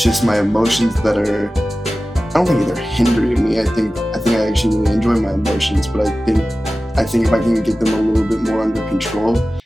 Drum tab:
CC |x---------------|----------------|----------------|----------------|
SH |--x-x-x-x-xxx-xx|x-x-x-x-x-x-x-xx|x-x-x-x-x-xxx-xx|x-xxx-xxx-x-x-x-|
SD |-o--o-------o---|-o--o-------o---|-o--o-------o---|-o--o-------o---|
BD |o-----o---o---o-|------o-o-----o-|o-----o---o---o-|o-----o-------o-|